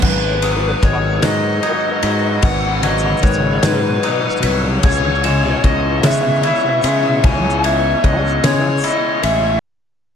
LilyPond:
<<
  \new Staff \with { instrumentName = "Glockenspiel" } { \time 6/8 \key gis \minor \tempo 4. = 50 fis'''8 dis'''4 fis'''8 gis'''8 b'''8~ | b'''8 gis'''8 fis'''8 gis'''4 b'''8 | gis'''8 e''''4 fis'''8 gis'''8 b'''8~ | b'''8 gis'''8 fis'''8 gis'''4 b'''8 | }
  \new Staff \with { instrumentName = "Lead electric guitar" } { \time 6/8 \key gis \minor b'4 cis''8 dis''4. | fis''8 dis''8 cis''8 b'4 r8 | cis''4 dis''8 e''4. | gis''8 e''8 dis''8 cis''8 dis''8 e''8 | }
  \new Staff \with { instrumentName = "Analog synth pad" } { \time 6/8 \key gis \minor <gis fis' b'>2.~ | <gis fis' b'>2. | <b e' cis''>2.~ | <b e' cis''>2. | }
  \new Staff \with { instrumentName = "Clean electric guitar" } { \clef bass \time 6/8 \key gis \minor gis,8 fis8 dis8 fis8 dis'8 fis8 | gis,8 fis8 dis8 fis8 dis'8 fis8 | cis8 gis8 cis8 gis8 e'8 gis8 | cis8 gis8 cis8 gis8 e'8 gis8 | }
  \new Staff \with { instrumentName = "Fingered electric bass" } { \clef bass \time 6/8 \key gis \minor gis,,4 gis,,8 gis,8 r8 gis,8 | gis,,4 gis,,8 gis,8 r8 bis,,8 | cis,4 cis,8 cis8 r8 cis8 | cis,4 cis,8 cis8 r8 a,,8 | }
  \new DrumStaff \with { instrumentName = "Drums" } \drummode { \time 6/8 <cymc bd>8 cymr8 <bd cymr>8 <cymr sn>8 cymr8 cymr8 | <bd cymr>8 cymr8 <bd cymr>8 <cymr sn>8 cymr8 cymr8 | <bd cymr>8 cymr8 <bd cymr>8 <cymr sn>8 cymr8 cymr8 | <bd cymr>8 cymr8 <bd cymr>8 <cymr sn>8 cymr8 cymr8 | }
>>